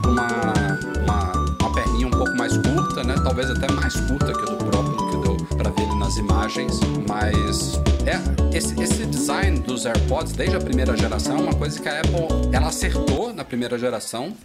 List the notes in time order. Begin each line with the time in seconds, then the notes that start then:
0.04 D2 A3 B3 F#4 G4 A4 B4 D6, kick, closed hi-hat, muted conga, low conga
0.17 F#6, muted clean electric guitar stroke, closed hi-hat
0.29 A3 F#4 G4 A#4, muted clean electric guitar stroke, closed hi-hat
0.37 B4
0.42 A2 F#3 B3 D4 F#4 A4, closed hi-hat, high conga
0.55 D3 G6, muted clean electric guitar stroke, kick, snare, closed hi-hat
0.69 B3 F#4 A4 F#6, closed hi-hat, high conga
0.81 F#3 B3 D4 F#4 A4 B4, closed hi-hat, high conga, low conga
0.95 D2, muted clean electric guitar stroke, closed hi-hat
1.08 E2 D6, kick, closed hi-hat, muted conga, high conga
1.21 muted clean electric guitar stroke, closed hi-hat
1.34 D2 B3 F#4 A4 D6, closed hi-hat, muted conga
1.47 muted clean electric guitar stroke, closed hi-hat, high conga
1.60 D2 B5, kick, snare, closed hi-hat, muted conga
1.73 C#6, muted clean electric guitar stroke, closed hi-hat
1.86 A1 B3 F#4 A4, open hi-hat, low conga
1.99 muted clean electric guitar stroke, closed hi-hat
2.12 D2 F#3 C#4 E4 F#4 D5 D6, kick, closed hi-hat, muted conga, low conga
2.25 F#6, muted clean electric guitar stroke, closed hi-hat
2.38 C#4 E4 F#4 B4, muted clean electric guitar stroke, closed hi-hat
2.51 A2 F#3 C#4 E4, closed hi-hat, high conga
2.64 D3 F#6, muted clean electric guitar stroke, kick, snare, closed hi-hat
2.77 F#3 C#4 E4 D6, closed hi-hat, high conga
2.90 F#3 C#4 F#4, closed hi-hat, high conga, low conga
3.03 D2, muted clean electric guitar stroke, closed hi-hat
3.16 E2 F#3 C#4 E4 E6, kick, closed hi-hat, muted conga, high conga
3.29 muted clean electric guitar stroke, closed hi-hat
3.42 D2 F#6, muted clean electric guitar stroke, closed hi-hat
3.55 F#3 C#4 E4, closed hi-hat, high conga
3.69 D2 D6, kick, snare, closed hi-hat
3.81 F#6, muted clean electric guitar stroke, closed hi-hat
3.94 A1 F#3 C#4 E4, open hi-hat, muted conga, low conga
4.08 muted clean electric guitar stroke, closed hi-hat
4.20 D2 A3 D4 F#4 G4 A4 D5 E6, kick, closed hi-hat, muted conga, low conga
4.33 D6, muted clean electric guitar stroke, closed hi-hat
4.46 A3 F#4 G4 D5, muted clean electric guitar stroke, closed hi-hat
4.59 A2 F#3 D4 G4 A4, closed hi-hat, high conga
4.72 D3 C#6, muted clean electric guitar stroke, kick, snare, closed hi-hat
4.85 D4 G4 A4, closed hi-hat, high conga
4.98 F#3 D4 G4 A4 B4 B5, closed hi-hat, high conga, low conga
5.11 D2, muted clean electric guitar stroke, closed hi-hat
5.24 E2 D4 G4 A4, kick, closed hi-hat, muted conga, high conga
5.38 muted clean electric guitar stroke, closed hi-hat
5.51 D2, muted clean electric guitar stroke, closed hi-hat
5.64 D4 G4 A4, closed hi-hat, high conga
5.77 D2 D4 G4 A4 A5, kick, snare, closed hi-hat, muted conga
5.90 B5, muted clean electric guitar stroke, closed hi-hat
6.03 A1, muted clean electric guitar stroke, open hi-hat, muted conga, low conga
6.16 D4 G4 A4, closed hi-hat
6.29 D2 A3 C#4 E4 F#4 A4 C#5 C#6, kick, closed hi-hat, low conga
6.43 muted clean electric guitar stroke, closed hi-hat
6.55 A3 E4 F#4 B4, muted clean electric guitar stroke, closed hi-hat, muted conga
6.68 C#2 C#4 E4 A4, closed hi-hat, high conga
6.82 D3, kick, snare, closed hi-hat, muted conga
6.94 C#4 E4 A4, closed hi-hat, high conga
7.07 C#4 E4 B4, closed hi-hat, high conga, low conga
7.21 E2, muted clean electric guitar stroke, closed hi-hat
7.33 D2 C#3 E4 F#4 D5 D6, kick, closed hi-hat, muted conga, high conga
7.47 C#2 F#3 C#4 E4, closed hi-hat
7.60 C#2 F#3 C#4 E4, closed hi-hat, muted conga
7.73 D2, muted clean electric guitar stroke, closed hi-hat, high conga
7.86 C#2, kick, snare, closed hi-hat
7.99 B1, muted clean electric guitar stroke, closed hi-hat
8.12 F#3 C#4 E4, open hi-hat, muted conga, low conga
8.25 C#2, muted clean electric guitar stroke, closed hi-hat
8.38 D2 A3 C#4 D4 F#4 C#5, kick, closed hi-hat
8.51 muted clean electric guitar stroke, closed hi-hat
8.64 D2 A3 C#4 F#4, closed hi-hat
8.77 A3 C#4 D4 F#4 B4, closed hi-hat
8.90 kick, snare, closed hi-hat
9.03 D2, muted clean electric guitar stroke, closed hi-hat
9.16 D3 A3 C#4 F#4, closed hi-hat
9.29 A3 D4 F#4 C#5, muted clean electric guitar stroke, closed hi-hat
9.43 D2, kick, closed hi-hat
9.55 muted clean electric guitar stroke, closed hi-hat
9.68 A3 C#4 F#4, closed hi-hat
9.81 muted clean electric guitar stroke, closed hi-hat
9.95 D2, kick, snare, closed hi-hat
10.07 A3 C#4 F#4, closed hi-hat
10.21 A1, muted clean electric guitar stroke, closed hi-hat
10.34 muted clean electric guitar stroke, closed hi-hat
10.46 D2 A3 C#4 D4 F#4 C#5, kick, closed hi-hat
10.60 muted clean electric guitar stroke, closed hi-hat
10.73 D2 A3 C#4 F#4, closed hi-hat
10.86 A3 C#4 D4 F#4 C#5, closed hi-hat
10.99 kick, snare, closed hi-hat
11.12 D2, muted clean electric guitar stroke, closed hi-hat
11.25 D3 A3 C#4 F#4, closed hi-hat
11.38 A3 D4 F#4 C#5, muted clean electric guitar stroke, closed hi-hat
11.52 D2, kick, closed hi-hat
11.64 muted clean electric guitar stroke, closed hi-hat
11.77 A3 C#4 F#4, closed hi-hat
11.91 muted clean electric guitar stroke, closed hi-hat
12.04 D2, muted clean electric guitar stroke, kick, snare, closed hi-hat
12.16 A3 C#4 F#4, closed hi-hat
12.30 B1 B3 D4 A4 C#5, muted clean electric guitar stroke, closed hi-hat
12.43 muted clean electric guitar stroke, closed hi-hat
12.55 D4 A4 C#5, kick, closed hi-hat
12.69 muted clean electric guitar stroke, closed hi-hat
12.81 B1 D4 A4 C#5, closed hi-hat
12.95 B3 C#4 D4 A4 C#5, closed hi-hat
13.01 D4
13.07 kick, snare, closed hi-hat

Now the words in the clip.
Com uma, uma, uma perninha um pouco mais curta, né? Talvez até mais curta que o do Pro, pelo que deu pra ver ele nas imagens. Mas é, esse, esse design dos AirPods, desde a primeira geração, é uma coisa que a Apple ela acertou na primeira geração.